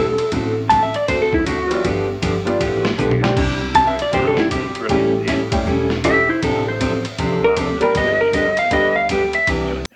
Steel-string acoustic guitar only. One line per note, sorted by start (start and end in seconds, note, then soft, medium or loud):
0.32 0.54 D3 medium
0.32 0.54 A3 medium
0.32 0.54 C4 medium
0.32 0.54 F#4 medium
0.32 0.54 A4 medium
0.71 0.82 D3 medium
0.71 0.82 A3 medium
0.71 0.82 C4 medium
0.71 0.82 F#4 medium
0.71 0.82 A4 medium
1.09 1.30 D3 medium
1.09 1.30 A3 medium
1.09 1.30 C4 medium
1.09 1.30 F#4 medium
1.09 1.31 A4 medium
1.46 1.58 D3 medium
1.46 1.58 A3 medium
1.46 1.58 C4 medium
1.46 1.58 F#4 medium
1.46 1.58 A4 medium
1.84 2.06 D3 medium
1.84 2.06 F3 medium
1.84 2.06 B3 medium
1.84 2.06 D4 medium
1.84 2.06 G4 medium
2.22 2.34 D3 medium
2.22 2.34 F3 medium
2.22 2.34 B3 medium
2.22 2.34 D4 medium
2.22 2.34 G4 medium
2.60 2.82 D3 medium
2.60 2.82 F3 medium
2.60 2.82 B3 medium
2.60 2.82 D4 medium
2.60 2.82 G4 medium
2.98 3.10 D3 medium
2.98 3.10 F3 medium
2.98 3.10 B3 medium
2.98 3.10 D4 medium
2.98 3.10 G4 medium
3.37 3.59 C3 medium
3.37 3.59 G3 medium
3.37 3.59 C4 medium
3.37 3.59 D4 medium
3.37 3.59 G4 medium
3.74 3.86 C3 medium
3.74 3.86 G3 medium
3.74 3.86 C4 medium
3.74 3.86 D4 medium
3.74 3.87 G4 medium
4.13 4.35 C3 medium
4.13 4.35 G3 medium
4.13 4.35 C4 medium
4.13 4.35 D4 medium
4.13 4.35 G4 medium
4.51 4.63 C3 medium
4.51 4.63 G3 medium
4.51 4.63 C4 medium
4.51 4.63 D4 medium
4.51 4.63 G4 medium
4.90 5.11 E3 medium
4.90 5.12 G3 medium
4.90 5.12 C#4 medium
4.90 5.12 E4 medium
4.90 5.12 A4 medium
5.28 5.39 E3 medium
5.28 5.39 G3 medium
5.28 5.39 C#4 medium
5.28 5.40 E4 medium
5.28 5.40 A4 medium
5.66 5.88 E3 medium
5.66 5.88 G3 medium
5.66 5.88 C#4 medium
5.66 5.88 E4 medium
5.66 5.88 A4 medium
6.05 6.16 E3 medium
6.05 6.16 G3 medium
6.05 6.16 C#4 medium
6.05 6.16 E4 medium
6.05 6.16 A4 medium
6.43 6.64 C3 medium
6.43 6.64 F3 medium
6.43 6.64 C4 medium
6.43 6.64 D4 medium
6.43 6.64 A4 medium
6.80 6.92 C3 medium
6.80 6.92 F3 medium
6.80 6.92 C4 medium
6.80 6.92 D4 medium
6.80 6.92 A4 medium
7.19 7.40 C3 medium
7.19 7.41 F3 medium
7.19 7.41 C4 medium
7.19 7.41 D4 medium
7.19 7.41 A4 medium
7.57 7.69 C3 medium
7.57 7.68 F3 medium
7.57 7.69 C4 medium
7.57 7.69 D4 medium
7.57 7.69 A4 medium
7.96 8.17 D3 medium
7.96 8.17 G3 medium
7.96 8.18 B3 medium
7.96 8.17 D4 medium
7.96 8.18 G4 medium
8.34 8.45 D3 medium
8.34 8.45 G3 medium
8.34 8.45 B3 medium
8.34 8.45 D4 medium
8.34 8.45 G4 medium
8.72 8.93 D3 medium
8.72 8.93 G3 medium
8.72 8.93 B3 medium
8.72 8.94 D4 medium
8.72 8.94 G4 medium
9.11 9.21 D3 medium
9.11 9.22 G3 medium
9.11 9.22 B3 medium
9.11 9.22 D4 medium
9.11 9.22 G4 medium
9.48 9.70 C3 medium
9.48 9.70 E3 medium
9.48 9.70 D4 medium
9.48 9.70 G4 medium